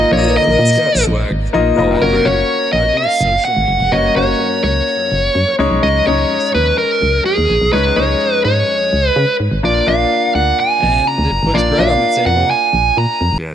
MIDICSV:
0, 0, Header, 1, 4, 480
1, 0, Start_track
1, 0, Tempo, 476190
1, 115, Time_signature, 4, 2, 24, 8
1, 13487, End_track
2, 0, Start_track
2, 0, Title_t, "Lead electric guitar"
2, 0, Program_c, 0, 29
2, 0, Note_on_c, 0, 75, 104
2, 123, Note_off_c, 0, 75, 0
2, 128, Note_on_c, 0, 73, 92
2, 368, Note_off_c, 0, 73, 0
2, 375, Note_on_c, 0, 75, 86
2, 1045, Note_off_c, 0, 75, 0
2, 2032, Note_on_c, 0, 70, 77
2, 2270, Note_on_c, 0, 73, 88
2, 2281, Note_off_c, 0, 70, 0
2, 2743, Note_off_c, 0, 73, 0
2, 2747, Note_on_c, 0, 75, 84
2, 2994, Note_on_c, 0, 77, 95
2, 2998, Note_off_c, 0, 75, 0
2, 3471, Note_off_c, 0, 77, 0
2, 3475, Note_on_c, 0, 78, 98
2, 3952, Note_on_c, 0, 75, 95
2, 3969, Note_off_c, 0, 78, 0
2, 4192, Note_off_c, 0, 75, 0
2, 4196, Note_on_c, 0, 73, 94
2, 4663, Note_off_c, 0, 73, 0
2, 4675, Note_on_c, 0, 73, 80
2, 5595, Note_off_c, 0, 73, 0
2, 5877, Note_on_c, 0, 75, 97
2, 6099, Note_off_c, 0, 75, 0
2, 6117, Note_on_c, 0, 73, 97
2, 6563, Note_off_c, 0, 73, 0
2, 6598, Note_on_c, 0, 71, 87
2, 6820, Note_off_c, 0, 71, 0
2, 6833, Note_on_c, 0, 70, 87
2, 7280, Note_off_c, 0, 70, 0
2, 7313, Note_on_c, 0, 68, 82
2, 7784, Note_off_c, 0, 68, 0
2, 7788, Note_on_c, 0, 71, 84
2, 8028, Note_on_c, 0, 73, 87
2, 8039, Note_off_c, 0, 71, 0
2, 8478, Note_off_c, 0, 73, 0
2, 8513, Note_on_c, 0, 73, 81
2, 9168, Note_off_c, 0, 73, 0
2, 9168, Note_on_c, 0, 71, 81
2, 9433, Note_off_c, 0, 71, 0
2, 9726, Note_on_c, 0, 74, 95
2, 9959, Note_on_c, 0, 77, 92
2, 9968, Note_off_c, 0, 74, 0
2, 10403, Note_off_c, 0, 77, 0
2, 10434, Note_on_c, 0, 78, 94
2, 10679, Note_off_c, 0, 78, 0
2, 10683, Note_on_c, 0, 80, 103
2, 11163, Note_on_c, 0, 82, 99
2, 11173, Note_off_c, 0, 80, 0
2, 11641, Note_on_c, 0, 74, 97
2, 11653, Note_off_c, 0, 82, 0
2, 11883, Note_on_c, 0, 77, 98
2, 11885, Note_off_c, 0, 74, 0
2, 12356, Note_off_c, 0, 77, 0
2, 12360, Note_on_c, 0, 78, 90
2, 12581, Note_off_c, 0, 78, 0
2, 12605, Note_on_c, 0, 80, 99
2, 13085, Note_on_c, 0, 82, 98
2, 13094, Note_off_c, 0, 80, 0
2, 13487, Note_off_c, 0, 82, 0
2, 13487, End_track
3, 0, Start_track
3, 0, Title_t, "Grand piano"
3, 0, Program_c, 1, 0
3, 0, Control_c, 1, 64, 127
3, 0, Note_on_c, 1, 58, 74
3, 0, Note_on_c, 1, 63, 68
3, 0, Note_on_c, 1, 65, 67
3, 0, Note_on_c, 1, 75, 84
3, 111, Note_off_c, 1, 58, 0
3, 111, Note_on_c, 1, 58, 76
3, 116, Note_off_c, 1, 63, 0
3, 116, Note_on_c, 1, 63, 67
3, 122, Note_off_c, 1, 65, 0
3, 122, Note_on_c, 1, 65, 64
3, 126, Note_on_c, 1, 74, 61
3, 178, Note_off_c, 1, 74, 0
3, 182, Note_off_c, 1, 75, 0
3, 182, Note_on_c, 1, 75, 77
3, 974, Note_off_c, 1, 58, 0
3, 976, Note_off_c, 1, 63, 0
3, 979, Note_off_c, 1, 65, 0
3, 1009, Note_off_c, 1, 75, 0
3, 1541, Note_on_c, 1, 58, 79
3, 1546, Note_on_c, 1, 63, 78
3, 1551, Note_on_c, 1, 65, 74
3, 1554, Note_on_c, 1, 75, 93
3, 1763, Note_off_c, 1, 58, 0
3, 1766, Note_off_c, 1, 63, 0
3, 1768, Note_off_c, 1, 65, 0
3, 1769, Note_off_c, 1, 75, 0
3, 1784, Note_on_c, 1, 58, 75
3, 1788, Note_on_c, 1, 63, 69
3, 1797, Note_on_c, 1, 65, 68
3, 1800, Note_on_c, 1, 75, 86
3, 2005, Note_off_c, 1, 58, 0
3, 2007, Note_off_c, 1, 63, 0
3, 2011, Note_off_c, 1, 65, 0
3, 2013, Note_off_c, 1, 75, 0
3, 2031, Note_on_c, 1, 58, 66
3, 2031, Note_on_c, 1, 61, 64
3, 2037, Note_on_c, 1, 66, 63
3, 2040, Note_on_c, 1, 73, 74
3, 2048, Control_c, 1, 64, 0
3, 2234, Control_c, 1, 64, 127
3, 2248, Note_off_c, 1, 58, 0
3, 2248, Note_off_c, 1, 61, 0
3, 2251, Note_off_c, 1, 66, 0
3, 2253, Note_off_c, 1, 73, 0
3, 2267, Note_on_c, 1, 58, 70
3, 2273, Note_on_c, 1, 61, 67
3, 2274, Note_on_c, 1, 66, 61
3, 2278, Note_on_c, 1, 73, 76
3, 3132, Note_off_c, 1, 58, 0
3, 3135, Note_off_c, 1, 61, 0
3, 3135, Note_off_c, 1, 66, 0
3, 3137, Note_off_c, 1, 73, 0
3, 3948, Note_on_c, 1, 58, 66
3, 3953, Note_on_c, 1, 61, 61
3, 3954, Note_on_c, 1, 66, 64
3, 3960, Note_on_c, 1, 73, 79
3, 4167, Note_off_c, 1, 58, 0
3, 4169, Note_off_c, 1, 61, 0
3, 4169, Note_off_c, 1, 66, 0
3, 4173, Note_off_c, 1, 73, 0
3, 4190, Note_on_c, 1, 58, 70
3, 4196, Note_on_c, 1, 61, 66
3, 4199, Note_on_c, 1, 66, 68
3, 4203, Note_on_c, 1, 73, 81
3, 5053, Note_off_c, 1, 58, 0
3, 5056, Note_off_c, 1, 61, 0
3, 5058, Note_off_c, 1, 66, 0
3, 5060, Note_off_c, 1, 73, 0
3, 5630, Note_on_c, 1, 56, 83
3, 5632, Note_on_c, 1, 61, 79
3, 5637, Note_on_c, 1, 63, 75
3, 5643, Note_on_c, 1, 73, 93
3, 5650, Control_c, 1, 64, 0
3, 5839, Control_c, 1, 64, 127
3, 6063, Note_off_c, 1, 56, 0
3, 6064, Note_off_c, 1, 61, 0
3, 6066, Note_off_c, 1, 63, 0
3, 6069, Note_off_c, 1, 73, 0
3, 6114, Note_on_c, 1, 56, 71
3, 6119, Note_on_c, 1, 61, 66
3, 6124, Note_on_c, 1, 63, 67
3, 6127, Note_on_c, 1, 73, 80
3, 6975, Note_off_c, 1, 56, 0
3, 6978, Note_off_c, 1, 61, 0
3, 6980, Note_off_c, 1, 63, 0
3, 6982, Note_off_c, 1, 73, 0
3, 7784, Note_on_c, 1, 56, 69
3, 7787, Note_on_c, 1, 61, 60
3, 7789, Note_on_c, 1, 63, 60
3, 7796, Note_on_c, 1, 73, 78
3, 8004, Note_off_c, 1, 56, 0
3, 8006, Note_off_c, 1, 61, 0
3, 8007, Note_off_c, 1, 63, 0
3, 8011, Note_off_c, 1, 73, 0
3, 8023, Note_on_c, 1, 56, 72
3, 8026, Note_on_c, 1, 61, 65
3, 8032, Note_on_c, 1, 63, 66
3, 8035, Note_on_c, 1, 73, 78
3, 8890, Note_off_c, 1, 56, 0
3, 8891, Note_off_c, 1, 61, 0
3, 8894, Note_off_c, 1, 63, 0
3, 8896, Note_off_c, 1, 73, 0
3, 9707, Note_on_c, 1, 58, 67
3, 9711, Note_on_c, 1, 62, 63
3, 9715, Note_on_c, 1, 74, 74
3, 9716, Note_on_c, 1, 65, 64
3, 9728, Control_c, 1, 64, 0
3, 9924, Control_c, 1, 64, 127
3, 9926, Note_off_c, 1, 58, 0
3, 9928, Note_off_c, 1, 62, 0
3, 9930, Note_off_c, 1, 65, 0
3, 9930, Note_off_c, 1, 74, 0
3, 9943, Note_on_c, 1, 58, 74
3, 9951, Note_on_c, 1, 62, 66
3, 9952, Note_on_c, 1, 65, 67
3, 9958, Note_on_c, 1, 74, 79
3, 10810, Note_off_c, 1, 58, 0
3, 10814, Note_off_c, 1, 62, 0
3, 10814, Note_off_c, 1, 65, 0
3, 10817, Note_off_c, 1, 74, 0
3, 11628, Note_on_c, 1, 58, 67
3, 11630, Note_on_c, 1, 62, 63
3, 11634, Note_on_c, 1, 65, 62
3, 11639, Note_on_c, 1, 74, 75
3, 11847, Note_off_c, 1, 58, 0
3, 11847, Note_off_c, 1, 62, 0
3, 11849, Note_off_c, 1, 65, 0
3, 11852, Note_off_c, 1, 74, 0
3, 11872, Note_on_c, 1, 58, 73
3, 11879, Note_on_c, 1, 62, 66
3, 11882, Note_on_c, 1, 65, 65
3, 11884, Note_on_c, 1, 74, 79
3, 12734, Note_off_c, 1, 58, 0
3, 12738, Note_off_c, 1, 62, 0
3, 12739, Note_off_c, 1, 65, 0
3, 12740, Note_off_c, 1, 74, 0
3, 13487, End_track
4, 0, Start_track
4, 0, Title_t, "FM bass"
4, 0, Program_c, 2, 39
4, 117, Note_on_c, 2, 34, 111
4, 386, Note_off_c, 2, 34, 0
4, 475, Note_on_c, 2, 34, 90
4, 565, Note_off_c, 2, 34, 0
4, 593, Note_on_c, 2, 46, 99
4, 773, Note_off_c, 2, 46, 0
4, 957, Note_on_c, 2, 34, 88
4, 1046, Note_off_c, 2, 34, 0
4, 1080, Note_on_c, 2, 34, 102
4, 1258, Note_off_c, 2, 34, 0
4, 1316, Note_on_c, 2, 32, 89
4, 1496, Note_off_c, 2, 32, 0
4, 1556, Note_on_c, 2, 34, 99
4, 1736, Note_off_c, 2, 34, 0
4, 1796, Note_on_c, 2, 29, 92
4, 1976, Note_off_c, 2, 29, 0
4, 2034, Note_on_c, 2, 30, 99
4, 2214, Note_off_c, 2, 30, 0
4, 2274, Note_on_c, 2, 30, 99
4, 2455, Note_off_c, 2, 30, 0
4, 2752, Note_on_c, 2, 34, 94
4, 2933, Note_off_c, 2, 34, 0
4, 3230, Note_on_c, 2, 30, 104
4, 3412, Note_off_c, 2, 30, 0
4, 3594, Note_on_c, 2, 32, 92
4, 3684, Note_off_c, 2, 32, 0
4, 3711, Note_on_c, 2, 30, 83
4, 3803, Note_off_c, 2, 30, 0
4, 3832, Note_on_c, 2, 29, 89
4, 3923, Note_off_c, 2, 29, 0
4, 3952, Note_on_c, 2, 30, 102
4, 4133, Note_off_c, 2, 30, 0
4, 4192, Note_on_c, 2, 30, 88
4, 4373, Note_off_c, 2, 30, 0
4, 4671, Note_on_c, 2, 37, 84
4, 4853, Note_off_c, 2, 37, 0
4, 5157, Note_on_c, 2, 30, 87
4, 5336, Note_off_c, 2, 30, 0
4, 5395, Note_on_c, 2, 42, 94
4, 5485, Note_off_c, 2, 42, 0
4, 5635, Note_on_c, 2, 37, 88
4, 5725, Note_off_c, 2, 37, 0
4, 5756, Note_on_c, 2, 35, 90
4, 5846, Note_off_c, 2, 35, 0
4, 5876, Note_on_c, 2, 37, 112
4, 6055, Note_off_c, 2, 37, 0
4, 6120, Note_on_c, 2, 37, 93
4, 6298, Note_off_c, 2, 37, 0
4, 6599, Note_on_c, 2, 39, 89
4, 6778, Note_off_c, 2, 39, 0
4, 7077, Note_on_c, 2, 37, 95
4, 7256, Note_off_c, 2, 37, 0
4, 7436, Note_on_c, 2, 39, 91
4, 7526, Note_off_c, 2, 39, 0
4, 7558, Note_on_c, 2, 34, 87
4, 7646, Note_off_c, 2, 34, 0
4, 7676, Note_on_c, 2, 35, 91
4, 7765, Note_off_c, 2, 35, 0
4, 7796, Note_on_c, 2, 37, 104
4, 7976, Note_off_c, 2, 37, 0
4, 8035, Note_on_c, 2, 37, 89
4, 8215, Note_off_c, 2, 37, 0
4, 8515, Note_on_c, 2, 44, 90
4, 8695, Note_off_c, 2, 44, 0
4, 8999, Note_on_c, 2, 37, 86
4, 9177, Note_off_c, 2, 37, 0
4, 9234, Note_on_c, 2, 49, 108
4, 9324, Note_off_c, 2, 49, 0
4, 9473, Note_on_c, 2, 44, 79
4, 9564, Note_off_c, 2, 44, 0
4, 9590, Note_on_c, 2, 32, 98
4, 9682, Note_off_c, 2, 32, 0
4, 9710, Note_on_c, 2, 34, 106
4, 9892, Note_off_c, 2, 34, 0
4, 9951, Note_on_c, 2, 34, 89
4, 10132, Note_off_c, 2, 34, 0
4, 10430, Note_on_c, 2, 38, 82
4, 10612, Note_off_c, 2, 38, 0
4, 10913, Note_on_c, 2, 34, 91
4, 11093, Note_off_c, 2, 34, 0
4, 11271, Note_on_c, 2, 38, 91
4, 11362, Note_off_c, 2, 38, 0
4, 11394, Note_on_c, 2, 30, 77
4, 11484, Note_off_c, 2, 30, 0
4, 11518, Note_on_c, 2, 32, 99
4, 11607, Note_off_c, 2, 32, 0
4, 11636, Note_on_c, 2, 34, 106
4, 11815, Note_off_c, 2, 34, 0
4, 11879, Note_on_c, 2, 34, 92
4, 12058, Note_off_c, 2, 34, 0
4, 12355, Note_on_c, 2, 41, 82
4, 12535, Note_off_c, 2, 41, 0
4, 12833, Note_on_c, 2, 34, 87
4, 13013, Note_off_c, 2, 34, 0
4, 13074, Note_on_c, 2, 46, 98
4, 13165, Note_off_c, 2, 46, 0
4, 13313, Note_on_c, 2, 41, 92
4, 13404, Note_off_c, 2, 41, 0
4, 13431, Note_on_c, 2, 32, 87
4, 13487, Note_off_c, 2, 32, 0
4, 13487, End_track
0, 0, End_of_file